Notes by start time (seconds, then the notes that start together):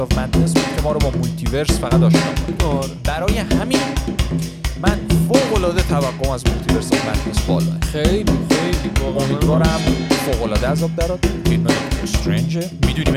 0.00 low conga
0.11 kick, closed hi-hat, high conga
0.23 low conga
0.33 kick, closed hi-hat, low conga
0.45 low conga
0.55 snare, closed hi-hat
0.78 kick, closed hi-hat
0.90 high conga
1.00 kick, closed hi-hat
1.13 low conga
1.23 closed hi-hat
1.46 kick, closed hi-hat
1.58 low conga
1.68 kick, closed hi-hat, high conga, low conga
1.91 kick, closed hi-hat, low conga
2.14 snare, closed hi-hat, low conga
2.26 low conga
2.36 kick, closed hi-hat, low conga
2.48 high conga, low conga
2.60 kick, closed hi-hat
2.71 low conga
2.82 closed hi-hat
3.05 kick, closed hi-hat, low conga
3.17 low conga
3.28 kick, closed hi-hat, high conga
3.40 low conga
3.51 kick, closed hi-hat, low conga
3.63 low conga
3.73 snare, closed hi-hat
3.97 kick, closed hi-hat
4.08 high conga
4.19 kick, closed hi-hat
4.31 low conga
4.42 closed hi-hat
4.64 kick, closed hi-hat
4.76 low conga
4.86 kick, closed hi-hat, high conga
4.98 low conga
5.10 kick, closed hi-hat, low conga
5.21 low conga
5.34 snare, closed hi-hat
5.56 kick, closed hi-hat
5.66 high conga
5.78 kick, closed hi-hat
5.89 low conga
6.01 snare, closed hi-hat
6.24 kick, closed hi-hat
6.35 low conga
6.46 kick, closed hi-hat, high conga
6.57 low conga
6.69 kick, closed hi-hat, low conga
6.81 low conga
6.92 snare, closed hi-hat
7.14 kick, snare, closed hi-hat
7.26 high conga
7.37 kick, closed hi-hat
7.48 low conga
7.60 closed hi-hat
7.82 kick, closed hi-hat
7.94 low conga
8.05 kick, closed hi-hat, high conga
8.16 low conga
8.27 kick, closed hi-hat, low conga
8.50 snare, closed hi-hat
8.62 low conga
8.73 kick, snare, closed hi-hat, low conga
8.84 high conga
8.96 kick, closed hi-hat
9.08 high conga
9.19 snare, closed hi-hat, high conga
9.30 high conga
9.41 kick, closed hi-hat, low conga
9.53 low conga
9.64 kick, crash, high conga
9.76 low conga
9.87 kick, closed hi-hat, low conga
9.99 low conga
10.10 snare, closed hi-hat
10.33 kick, closed hi-hat
10.45 high conga
10.55 kick, snare, closed hi-hat
10.67 low conga
10.78 closed hi-hat
11.01 kick, closed hi-hat
11.12 low conga
11.23 kick, closed hi-hat, high conga
11.35 low conga
11.45 kick, closed hi-hat, low conga
11.57 low conga
11.68 snare, closed hi-hat
11.91 kick, snare, closed hi-hat
12.03 high conga
12.13 kick, closed hi-hat
12.26 low conga
12.37 closed hi-hat
12.61 closed hi-hat
12.72 low conga
12.83 kick, closed hi-hat, high conga
12.95 low conga
13.06 kick, closed hi-hat, low conga